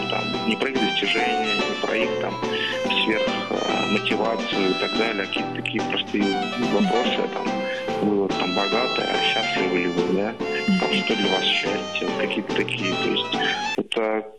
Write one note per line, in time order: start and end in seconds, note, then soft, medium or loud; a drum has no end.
0.00 0.32 B1 medium
0.00 0.62 E5 medium
0.19 snare soft
0.33 0.74 C2 medium
0.33 0.56 C3 medium
0.33 0.56 G3 medium
0.33 0.56 B3 medium
0.33 0.56 E4 medium
0.33 0.56 G4 medium
0.33 brush sweep medium
0.33 kick soft
0.33 snare soft
0.75 1.16 E2 medium
0.75 0.87 C3 medium
0.75 0.87 G3 medium
0.75 0.87 B3 medium
0.75 0.88 E4 medium
0.75 0.88 G4 medium
0.75 1.02 G5 medium
0.75 kick soft
0.75 snare medium
0.75 hi-hat pedal medium
1.02 1.20 F5 medium
1.02 snare soft
1.17 1.58 D2 medium
1.17 1.40 D3 medium
1.17 1.40 A3 medium
1.17 1.40 C4 medium
1.17 1.40 F#4 medium
1.17 1.40 A4 medium
1.17 1.45 F#5 loud
1.17 brush sweep medium
1.17 kick soft
1.17 snare soft
1.45 1.62 E5 loud
1.59 2.00 C2 medium
1.59 1.71 D3 medium
1.59 1.71 A3 medium
1.59 1.71 C4 medium
1.59 1.71 F#4 medium
1.59 1.71 A4 medium
1.59 1.89 D5 medium
1.59 kick soft
1.59 snare medium
1.59 hi-hat pedal medium
1.73 snare soft
1.87 2.04 C#5 medium
1.87 snare soft
2.00 2.42 B1 medium
2.00 2.23 D3 medium
2.00 2.24 A3 medium
2.00 2.24 C4 medium
2.00 2.24 F#4 medium
2.00 2.24 A4 medium
2.00 2.28 C5 medium
2.00 brush sweep medium
2.00 kick soft
2.00 snare soft
2.29 2.45 E4 medium
2.42 2.83 A1 medium
2.42 2.55 D3 medium
2.42 2.55 A3 medium
2.42 2.55 C4 medium
2.42 2.55 F#4 medium
2.42 2.55 A4 medium
2.42 2.73 A4 medium
2.42 kick soft
2.42 snare medium
2.42 hi-hat pedal medium
2.71 2.88 C5 loud
2.71 snare soft
2.84 3.25 G1 medium
2.84 3.07 G3 medium
2.84 3.07 B3 medium
2.84 3.08 E4 medium
2.84 3.08 G4 medium
2.84 3.12 B4 medium
2.84 brush sweep soft
2.84 kick soft
2.84 snare soft
3.12 3.29 C5 loud
3.12 kick medium
3.26 3.67 A1 medium
3.26 3.39 G3 medium
3.26 3.39 B3 medium
3.26 3.39 E4 medium
3.26 3.39 G4 medium
3.26 3.54 D5 medium
3.26 kick soft
3.26 snare medium
3.26 hi-hat pedal medium
3.55 3.71 D#5 medium
3.55 snare soft
3.68 4.09 B1 medium
3.68 3.91 G3 medium
3.68 3.91 B3 medium
3.68 3.92 E4 medium
3.68 3.92 G4 medium
3.68 3.98 E5 loud
3.68 brush sweep medium
3.68 kick soft
3.68 snare soft
3.97 4.13 G4 medium
4.10 4.51 D2 medium
4.10 4.22 G3 medium
4.10 4.23 B3 medium
4.10 4.23 E4 medium
4.10 4.23 G4 medium
4.10 4.41 B4 medium
4.10 hi-hat pedal medium
4.10 high tom soft
4.24 high tom medium
4.38 4.55 D5 medium
4.38 snare medium
4.52 4.93 E2 medium
4.52 4.75 E3 medium
4.52 4.75 B3 medium
4.52 4.76 D4 medium
4.52 4.76 G4 medium
4.52 5.37 E5 loud
4.52 brush sweep medium
4.52 kick medium
4.52 snare medium
4.52 crash medium
4.94 5.35 G2 medium
4.94 5.07 E3 medium
4.94 5.07 B3 medium
4.94 5.07 D4 medium
4.94 5.07 G4 medium
4.94 kick soft
4.94 snare medium
4.94 hi-hat pedal soft
5.23 snare soft
5.36 5.77 B2 medium
5.36 5.59 E3 medium
5.36 5.59 B3 medium
5.36 5.59 D4 medium
5.36 5.59 G4 medium
5.36 brush sweep medium
5.36 kick soft
5.36 snare soft
5.78 6.19 G2 medium
5.78 5.91 E3 medium
5.78 5.91 B3 medium
5.78 5.91 D4 medium
5.78 5.91 G4 medium
5.78 kick soft
5.78 snare medium
5.78 hi-hat pedal medium
6.06 snare soft
6.20 6.61 C2 medium
6.20 6.43 C3 medium
6.20 6.43 G3 medium
6.20 6.43 B3 medium
6.20 6.43 E4 medium
6.20 6.44 G4 medium
6.20 6.34 G5 medium
6.20 brush sweep medium
6.20 kick soft
6.20 snare soft
6.33 6.44 F#5 medium
6.42 6.54 E5 medium
6.53 6.64 D5 medium
6.62 7.03 D2 medium
6.62 6.74 C3 medium
6.62 6.74 G3 medium
6.62 6.74 B3 medium
6.62 6.74 E4 medium
6.62 6.75 G4 medium
6.62 6.72 E5 medium
6.62 kick soft
6.62 snare medium
6.62 hi-hat pedal medium
6.71 6.79 D5 medium
6.77 6.85 E5 medium
6.84 6.97 F#5 loud
6.90 snare soft
6.95 7.07 D5 medium
7.04 7.45 E2 medium
7.04 7.27 C3 medium
7.04 7.27 G3 medium
7.04 7.27 B3 medium
7.04 7.27 E4 medium
7.04 7.27 G4 medium
7.04 7.17 C5 medium
7.04 brush sweep medium
7.04 kick soft
7.04 snare soft
7.15 7.26 E4 medium
7.25 7.38 G4 medium
7.37 7.49 B4 medium
7.46 7.87 C2 medium
7.46 7.58 C3 medium
7.46 7.58 G3 medium
7.46 7.58 B3 medium
7.46 7.58 E4 medium
7.46 7.59 G4 medium
7.46 7.89 C5 medium
7.46 kick soft
7.46 snare medium
7.46 hi-hat pedal medium
7.74 snare soft
7.88 8.29 A1 medium
7.88 8.11 C#3 medium
7.88 8.11 E3 medium
7.88 8.11 A3 medium
7.88 8.11 C#4 medium
7.88 8.11 G4 medium
7.88 brush sweep medium
7.88 kick soft
7.88 snare soft
8.29 8.71 G1 medium
8.29 8.42 C#3 medium
8.29 8.42 E3 medium
8.29 8.42 A3 medium
8.29 8.42 C#4 medium
8.29 8.42 G4 medium
8.29 9.02 E5 loud
8.29 kick soft
8.29 snare medium
8.29 hi-hat pedal medium
8.58 snare soft
8.71 9.12 E2 medium
8.71 8.94 C#3 medium
8.71 8.95 E3 medium
8.71 8.95 A3 medium
8.71 8.95 C#4 medium
8.71 8.95 G4 medium
8.71 brush sweep medium
8.71 kick soft
8.71 snare soft
8.99 9.44 G5 loud
8.99 kick medium
9.13 9.54 C#2 medium
9.13 9.26 C#3 medium
9.13 9.26 E3 medium
9.13 9.26 A3 medium
9.13 9.26 C#4 medium
9.13 9.26 G4 medium
9.13 kick soft
9.13 snare medium
9.13 hi-hat pedal medium
9.41 9.59 F5 medium
9.41 snare soft
9.55 9.96 D2 medium
9.55 9.79 D3 medium
9.55 9.79 A3 medium
9.55 9.79 C4 medium
9.55 9.79 F#4 medium
9.55 9.79 A4 medium
9.55 10.27 D5 medium
9.55 brush sweep medium
9.55 kick soft
9.55 snare medium
9.97 10.38 A1 medium
9.97 10.10 D3 medium
9.97 10.10 A3 medium
9.97 10.10 C4 medium
9.97 10.10 F#4 medium
9.97 10.10 A4 medium
9.97 kick soft
9.97 snare medium
9.97 hi-hat pedal medium
10.39 10.80 C2 medium
10.39 10.62 D3 medium
10.39 10.63 A3 medium
10.39 10.63 C4 medium
10.39 10.63 F#4 medium
10.39 10.63 A4 medium
10.39 11.12 F5 medium
10.39 brush sweep soft
10.39 kick soft
10.39 snare soft
10.81 11.22 D2 medium
10.81 10.93 D3 medium
10.81 10.94 A3 medium
10.81 10.94 C4 medium
10.81 10.94 F#4 medium
10.81 10.94 A4 medium
10.81 hi-hat pedal medium
10.95 snare medium
11.09 11.52 G5 loud
11.09 snare medium
11.23 11.64 D#2 medium
11.23 11.46 C3 medium
11.23 11.46 D#3 medium
11.23 11.46 G3 medium
11.23 11.47 C4 medium
11.23 11.47 G4 medium
11.23 11.47 A4 medium
11.23 brush sweep medium
11.23 kick medium
11.23 snare medium
11.23 crash medium
11.53 11.65 F5 loud
11.65 12.06 G2 medium
11.65 11.77 C3 medium
11.65 11.77 D#3 medium
11.65 11.78 G3 medium
11.65 11.78 C4 medium
11.65 11.78 G4 medium
11.65 11.78 A4 medium
11.65 12.32 D#5 medium
11.65 kick soft
11.65 snare medium
11.65 hi-hat pedal medium
12.07 12.48 C3 medium
12.07 12.30 C3 medium
12.07 12.30 D#3 medium
12.07 12.30 G3 medium
12.07 12.30 C4 medium
12.07 12.30 G4 medium
12.07 12.30 A4 medium
12.07 brush sweep medium
12.07 kick soft
12.07 snare soft
12.49 12.90 B2 medium
12.49 12.61 C3 medium
12.49 12.61 D#3 medium
12.49 12.61 G3 medium
12.49 12.61 C4 medium
12.49 12.61 G4 medium
12.49 12.62 A4 medium
12.49 kick soft
12.49 snare medium
12.49 hi-hat pedal soft
12.77 snare soft
12.82 12.94 D#5 medium
12.91 13.31 A2 medium
12.91 13.14 C#3 medium
12.91 13.14 E3 medium
12.91 13.14 A3 medium
12.91 13.14 C#4 medium
12.91 13.14 G4 medium
12.91 13.05 E5 loud
12.91 brush sweep medium
12.91 kick soft
12.91 snare medium
13.03 13.14 G4 medium
13.13 13.26 B4 medium
13.24 13.36 E5 medium
13.33 13.73 F#2 medium
13.33 13.45 C#3 medium
13.33 13.45 E3 medium
13.33 13.45 A3 medium
13.33 13.45 C#4 medium
13.33 13.45 G4 medium
13.33 13.46 F#5 medium
13.33 kick soft
13.33 snare medium
13.33 hi-hat pedal medium
13.45 13.56 G5 medium
13.54 13.67 G#5 loud
13.61 snare soft
13.65 13.75 A5 loud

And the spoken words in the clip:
там, не про их достижения, не про их, там, сверх э, и так далее, а какие-то такие простые вопросы, там, вы вот там богатые, а счастливы ли вы, да? А что для вас счастье? Вот какие-то такие. То есть это